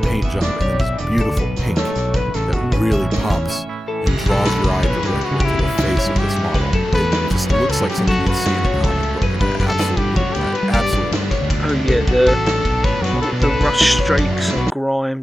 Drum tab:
CC |--------------|--------------|--------------|x-------------|
RD |--------------|--------------|--------------|--x-x-x-x-x-x-|
HH |x-x-x-x-x-x-x-|x-x-x-x-x-x-x-|x-x-x-x-------|--------------|
SD |----o---------|--o-o-o-o-o---|----o-o-------|----o-o---o---|
BD |o-o---o-o---o-|o-------o---o-|o-o---o-------|o-o---o-o-----|

CC |--------------|--------------|--------------|x-------------|
RD |x-x-x-x-x-x-x-|x-x-x-x-x-x-x-|x-x-x-x-x-x-x-|--x-x-x-x-x-x-|
HH |--------------|--------------|--------------|--------------|
SD |----o-o-o---o-|--o-o-------o-|--o-o---------|----o---------|
BD |o-o---o-o---o-|o-o---o-o-----|o-o---o-o---o-|o-o---o-o-----|

CC |--------------|--------------|--------------|
RD |x-x-x-x-x-x-x-|x-x-x-x-x-x-x-|x-x-x-x-x-x---|
HH |--------------|--------------|--------------|
SD |--o-o-o-----o-|----o---o-o---|--o-o------o-o|
BD |o-o---o-o---o-|o-o---o-o-----|o-o---o-o-----|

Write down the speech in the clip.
paint job and then this beautiful pink that really pops and draws your eye directly to the face of this model. It just looks like something you'd see in a comic book, and I absolutely, I absolutely love it. Oh yeah, the oh, the rust streaks and grime